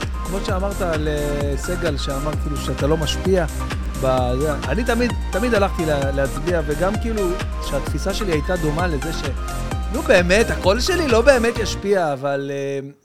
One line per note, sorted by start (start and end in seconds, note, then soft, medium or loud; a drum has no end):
0.00 0.11 D#1 loud
0.00 0.46 D#3 medium
0.00 0.46 G3 medium
0.00 0.45 A#3 medium
0.00 0.47 G4 medium
0.00 kick loud
0.00 clap loud
0.00 closed hi-hat medium
0.14 0.45 G3 medium
0.14 0.45 A#3 medium
0.14 0.46 D#4 medium
0.14 0.45 A#4 medium
0.14 0.45 C5 loud
0.14 0.46 C6 loud
0.14 closed hi-hat soft
0.25 0.44 D#1 medium
0.25 open hi-hat loud
0.25 ride medium
0.37 closed hi-hat soft
0.48 0.57 F1 loud
0.48 4.14 C3 medium
0.48 2.31 F3 medium
0.48 2.31 A3 medium
0.48 1.03 A3 medium
0.48 1.03 C4 medium
0.48 2.31 F4 medium
0.48 1.03 F4 medium
0.48 1.03 C5 medium
0.48 1.03 F5 loud
0.48 1.03 F6 loud
0.48 kick loud
0.48 closed hi-hat medium
0.48 ride medium
0.60 closed hi-hat soft
0.71 0.90 F1 medium
0.71 open hi-hat loud
0.71 ride medium
0.83 high woodblock medium
0.94 1.13 F1 loud
0.94 kick loud
0.94 clap loud
0.94 closed hi-hat medium
0.94 ride medium
1.06 1.61 A3 loud
1.06 1.61 C4 medium
1.06 1.61 F4 medium
1.06 1.61 C5 medium
1.06 1.61 A5 loud
1.06 1.61 A6 loud
1.06 closed hi-hat soft
1.17 1.36 F1 loud
1.17 open hi-hat loud
1.17 ride medium
1.29 closed hi-hat soft
1.41 1.59 F1 medium
1.41 kick loud
1.41 closed hi-hat medium
1.41 ride medium
1.52 closed hi-hat soft
1.64 1.82 F1 loud
1.64 1.72 A3 medium
1.64 1.72 C4 medium
1.64 1.72 F4 medium
1.64 1.72 C5 medium
1.64 1.72 F5 medium
1.64 1.72 F6 loud
1.64 open hi-hat loud
1.64 ride medium
1.75 1.89 A3 medium
1.75 1.89 C4 medium
1.75 1.89 F4 medium
1.75 1.89 C5 medium
1.75 1.89 F5 medium
1.75 1.89 F6 medium
1.75 closed hi-hat soft
1.87 1.96 F1 loud
1.87 kick loud
1.87 clap loud
1.87 closed hi-hat medium
1.87 ride medium
1.98 2.30 A3 loud
1.98 2.30 C4 medium
1.98 2.30 F4 medium
1.98 2.30 C5 medium
1.98 2.30 D#5 loud
1.98 2.30 D#6 loud
1.98 closed hi-hat soft
2.10 2.28 F1 medium
2.10 open hi-hat loud
2.10 ride medium
2.21 closed hi-hat soft
2.33 2.42 C2 loud
2.33 4.16 D#3 medium
2.33 4.16 G3 medium
2.33 2.88 G3 loud
2.33 2.88 C4 medium
2.33 4.16 D#4 medium
2.33 2.88 D#4 medium
2.33 2.88 C5 medium
2.33 2.88 D#5 loud
2.33 kick loud
2.33 closed hi-hat medium
2.33 ride medium
2.45 closed hi-hat soft
2.56 2.74 C2 medium
2.56 open hi-hat loud
2.56 ride medium
2.68 closed hi-hat soft
2.68 high woodblock medium
2.79 2.97 C2 loud
2.79 kick loud
2.79 clap loud
2.79 closed hi-hat medium
2.79 ride medium
2.91 3.45 G3 loud
2.91 3.45 C4 medium
2.91 3.45 D#4 medium
2.91 3.45 C5 medium
2.91 3.45 G5 loud
2.91 3.46 G6 loud
2.91 closed hi-hat soft
3.02 3.21 C2 loud
3.02 open hi-hat medium
3.02 ride medium
3.14 closed hi-hat soft
3.25 3.44 C2 medium
3.25 kick loud
3.25 closed hi-hat medium
3.25 ride medium
3.37 clap soft
3.37 closed hi-hat soft
3.48 3.67 C2 medium
3.48 open hi-hat loud
3.48 ride medium
3.60 4.15 G3 medium
3.60 4.15 C4 medium
3.60 4.15 D#4 medium
3.60 4.15 C5 medium
3.60 4.15 D5 medium
3.60 4.15 D6 loud
3.60 closed hi-hat soft
3.71 3.90 G1 loud
3.71 kick loud
3.71 clap loud
3.71 closed hi-hat medium
3.83 closed hi-hat soft
3.94 4.13 G1 medium
3.94 open hi-hat loud
3.94 ride medium
4.06 closed hi-hat soft
4.17 4.27 A#1 loud
4.17 6.00 D3 medium
4.17 4.72 F3 medium
4.17 6.00 F3 medium
4.17 4.72 A#3 medium
4.17 6.00 A#3 medium
4.17 4.72 D4 medium
4.17 6.00 F4 medium
4.17 4.72 A#4 medium
4.17 4.72 D5 loud
4.17 4.72 D6 loud
4.17 kick loud
4.17 closed hi-hat medium
4.17 ride medium
4.29 closed hi-hat soft
4.41 4.59 A#1 medium
4.41 open hi-hat loud
4.41 ride medium
4.52 closed hi-hat soft
4.52 high woodblock medium
4.63 4.82 A#1 loud
4.63 5.09 A#5 loud
4.63 kick loud
4.63 clap loud
4.63 closed hi-hat medium
4.63 ride medium
4.75 5.30 F3 medium
4.75 5.30 A#3 medium
4.75 5.30 D4 medium
4.75 5.30 A#4 medium
4.75 5.30 G5 loud
4.75 5.30 G6 loud
4.75 closed hi-hat soft
4.87 5.05 A#1 loud
4.87 open hi-hat loud
4.87 ride medium
4.98 closed hi-hat soft
5.10 5.28 A#1 medium
5.10 5.31 A#5 loud
5.10 kick loud
5.10 closed hi-hat medium
5.10 ride medium
5.21 closed hi-hat soft
5.33 5.51 A#1 loud
5.33 5.42 F3 medium
5.33 5.42 A#3 medium
5.33 5.42 D4 medium
5.33 5.42 A#4 medium
5.33 5.42 D5 loud
5.33 5.80 G5 loud
5.33 5.42 D6 loud
5.33 open hi-hat loud
5.33 ride medium
5.44 5.58 F3 medium
5.44 5.58 A#3 medium
5.44 5.58 D4 medium
5.44 5.58 A#4 medium
5.44 5.58 D5 medium
5.44 5.58 D6 loud
5.44 closed hi-hat soft
5.56 5.65 A#1 loud
5.56 kick loud
5.56 clap loud
5.56 closed hi-hat medium
5.56 ride medium
5.67 5.99 F3 loud
5.67 5.99 A#3 medium
5.67 5.99 D4 medium
5.67 5.99 A#4 medium
5.67 5.99 C5 loud
5.67 5.99 C6 loud
5.67 closed hi-hat soft
5.79 5.97 A#1 medium
5.79 5.89 F5 medium
5.79 open hi-hat loud
5.79 ride medium
5.90 closed hi-hat soft
6.02 6.11 D#1 loud
6.02 7.85 D#3 medium
6.02 6.57 G3 medium
6.02 7.85 G3 medium
6.02 6.57 A#3 medium
6.02 7.85 A#3 medium
6.02 6.57 D#4 medium
6.02 7.85 G4 medium
6.02 6.57 A#4 medium
6.02 6.57 D#5 loud
6.02 6.45 G5 loud
6.02 6.57 D#6 loud
6.02 kick loud
6.02 closed hi-hat medium
6.02 ride medium
6.14 closed hi-hat soft
6.25 6.44 D#1 medium
6.25 open hi-hat loud
6.25 ride medium
6.37 high woodblock medium
6.48 6.67 D#1 loud
6.48 6.96 D#5 loud
6.48 kick loud
6.48 clap loud
6.48 closed hi-hat medium
6.48 ride medium
6.60 7.15 G3 loud
6.60 7.15 A#3 medium
6.60 7.15 D#4 medium
6.60 7.15 A#4 medium
6.60 7.15 G5 loud
6.60 7.15 G6 loud
6.60 closed hi-hat soft
6.71 6.90 D#1 loud
6.71 open hi-hat medium
6.71 ride medium
6.83 closed hi-hat soft
6.94 7.13 D#1 medium
6.94 7.18 F5 loud
6.94 kick loud
6.94 closed hi-hat medium
6.94 ride medium
7.06 closed hi-hat soft
7.17 7.36 D#1 loud
7.17 7.26 G3 medium
7.17 7.26 A#3 medium
7.17 7.26 D#4 medium
7.17 7.26 A#4 medium
7.17 7.26 D#5 loud
7.17 7.60 D#5 medium
7.17 7.26 D#6 loud
7.17 open hi-hat loud
7.17 ride medium
7.29 7.43 G3 medium
7.29 7.43 A#3 medium
7.29 7.43 D#4 medium
7.29 7.43 A#4 medium
7.29 7.43 D#5 medium
7.29 7.43 D#6 loud
7.29 closed hi-hat soft
7.40 7.50 D#1 loud
7.40 kick loud
7.40 clap loud
7.40 closed hi-hat medium
7.40 ride medium
7.52 7.84 G3 loud
7.52 7.84 A#3 medium
7.52 7.84 D#4 medium
7.52 7.84 A#4 medium
7.52 7.84 C5 loud
7.52 7.84 C6 loud
7.52 closed hi-hat soft
7.64 7.82 D#1 medium
7.64 open hi-hat medium
7.64 ride medium
7.75 closed hi-hat soft
7.87 7.96 F1 loud
7.87 11.52 C3 medium
7.87 9.69 F3 medium
7.87 9.69 A3 medium
7.87 8.42 A3 medium
7.87 8.42 C4 medium
7.87 9.69 F4 medium
7.87 8.42 F4 medium
7.87 8.42 C5 medium
7.87 8.42 F5 loud
7.87 8.42 F6 loud
7.87 kick loud
7.87 closed hi-hat medium
7.87 ride medium
7.98 closed hi-hat soft
8.10 8.28 F1 medium
8.10 open hi-hat loud
8.10 ride medium
8.21 closed hi-hat soft
8.21 high woodblock medium
8.33 8.51 F1 loud
8.33 8.76 C6 loud
8.33 kick loud
8.33 clap loud
8.33 closed hi-hat medium
8.33 ride medium
8.44 8.99 A3 loud
8.44 8.99 C4 medium
8.44 8.99 F4 medium
8.44 8.99 C5 medium
8.44 8.99 A5 loud
8.44 8.99 A6 loud
8.44 closed hi-hat soft
8.56 8.74 F1 loud
8.56 open hi-hat medium
8.56 ride medium
8.67 closed hi-hat soft
8.79 8.97 F1 medium
8.79 9.03 C6 loud
8.79 kick loud
8.79 closed hi-hat loud
8.79 ride medium
8.90 closed hi-hat soft
9.02 9.21 F1 loud
9.02 9.11 A3 medium
9.02 9.11 C4 medium
9.02 9.11 F4 medium
9.02 9.11 C5 medium
9.02 9.11 F5 loud
9.02 9.50 G5 loud
9.02 9.11 F6 loud
9.02 open hi-hat loud
9.02 ride medium
9.14 9.27 A3 medium
9.14 9.27 C4 medium
9.14 9.27 F4 medium
9.14 9.27 C5 medium
9.14 9.27 F5 loud
9.14 9.27 F6 loud
9.14 closed hi-hat soft
9.25 9.34 F1 loud
9.25 kick loud
9.25 clap loud
9.25 closed hi-hat loud
9.25 ride medium
9.37 9.69 A3 loud
9.37 9.69 C4 medium
9.37 9.69 F4 medium
9.37 9.69 C5 medium
9.37 9.69 D#5 loud
9.37 9.69 D#6 loud
9.37 closed hi-hat soft
9.48 9.67 F1 medium
9.48 9.72 F5 medium
9.48 open hi-hat medium
9.48 ride medium
9.60 closed hi-hat soft
9.71 9.81 C2 loud
9.71 11.54 D#3 medium
9.71 10.26 G3 loud
9.71 11.54 G3 medium
9.71 10.26 C4 medium
9.71 10.26 D#4 medium
9.71 11.54 D#4 medium
9.71 10.26 C5 medium
9.71 10.26 D#5 loud
9.71 10.14 G5 loud
9.71 10.26 D#6 loud
9.71 kick loud
9.71 closed hi-hat loud
9.71 ride medium
9.83 closed hi-hat soft
9.94 10.13 C2 medium
9.94 open hi-hat loud
9.94 ride medium
10.06 closed hi-hat soft
10.06 high woodblock medium
10.17 10.36 C2 loud
10.17 10.28 F5 medium
10.17 kick loud
10.17 clap loud
10.17 closed hi-hat loud
10.17 ride medium
10.29 10.84 G3 loud
10.29 10.84 C4 medium
10.29 10.84 D#4 medium
10.29 10.84 C5 medium
10.29 10.84 G5 loud
10.29 10.84 G6 loud
10.29 closed hi-hat soft
10.40 10.59 C2 loud
10.40 11.29 D#5 medium
10.40 open hi-hat medium
10.40 ride medium
10.52 closed hi-hat soft
10.64 10.82 C2 medium
10.64 kick loud
10.64 closed hi-hat loud
10.64 ride medium
10.75 closed hi-hat soft
10.87 11.05 C2 medium
10.87 10.95 G3 medium
10.87 10.95 C4 medium
10.87 10.95 D#4 medium
10.87 10.95 C5 medium
10.87 10.95 D#5 loud
10.87 10.95 D#6 loud
10.87 open hi-hat loud
10.87 ride medium
10.87 high woodblock medium
10.98 11.12 G3 medium
10.98 11.12 C4 medium
10.98 11.12 D#4 medium
10.98 11.12 C5 medium
10.98 11.12 D#5 medium
10.98 11.12 D#6 loud
10.98 closed hi-hat soft
11.10 11.28 G1 loud
11.10 kick loud
11.10 clap loud
11.10 closed hi-hat loud
11.10 ride medium
11.21 11.53 G3 medium
11.21 11.53 C4 medium
11.21 11.53 D#4 medium
11.21 11.53 C5 medium
11.21 11.53 D5 loud
11.21 11.53 D6 loud
11.21 closed hi-hat soft
11.33 11.42 C2 loud
11.33 open hi-hat medium
11.33 ride medium
11.45 closed hi-hat soft
11.56 11.77 A#1 loud
11.56 11.77 D3 medium
11.56 11.73 F3 medium
11.56 11.77 F3 medium
11.56 11.77 A#3 medium
11.56 11.73 A#3 medium
11.56 11.73 D4 medium
11.56 11.77 F4 medium
11.56 11.73 A#4 medium
11.56 11.77 A#4 medium
11.56 11.73 D5 loud
11.56 11.73 D6 loud
11.56 snare loud
11.56 floor tom loud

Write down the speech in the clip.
כמו שאמרת על אה, סגל, שאמר כאילו שאתה לא משפיע, בזה, אני תמיד, תמיד הלכתי לה, להצביע, וגם כאילו שהתפיסה שלי הייתה דומה לזה ש... נו באמת, הקול שלי לא באמת ישפיע, אבל אה,